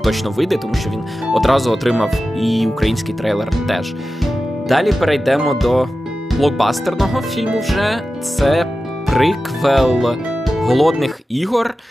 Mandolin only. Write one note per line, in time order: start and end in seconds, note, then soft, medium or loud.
0.00 1.18 C6 loud
1.22 1.44 A5 medium
1.44 1.67 E5 medium
1.68 1.90 C5 medium
1.89 2.13 E5 medium
2.12 2.81 A4 loud
5.39 6.74 C6 loud
6.77 6.99 G5 loud
6.99 7.23 E5 loud
7.23 7.46 C5 loud
7.46 7.69 E5 medium
7.69 8.37 G#4 loud
9.07 9.31 A5 loud
9.31 9.54 G5 loud
9.54 9.76 A5 medium
9.77 10.00 E5 loud
10.00 10.23 C5 medium
10.25 10.47 E5 loud
10.48 10.70 A4 loud
10.70 10.93 G4 loud
10.94 11.12 A4 loud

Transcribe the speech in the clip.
точно вийде, тому що він одразу отримав і український трейлер теж. Далі перейдемо до блокбастерного фільму. Вже це приквел голодних ігор,